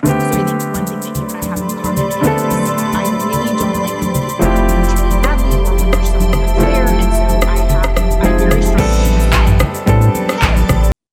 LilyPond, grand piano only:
\new Staff \with { instrumentName = "Grand piano" } { \time 4/4 \key a \minor \tempo 4 = 110 <d a b c' g'>1 | <d a b c' a'>1 | <f a c' e' g'>1 | <f a c' e' a'>2. <f aes c' ees' aes'>4 |
<g b c' d' a'>4. r8 <g b c' d' a'>4. r8 | }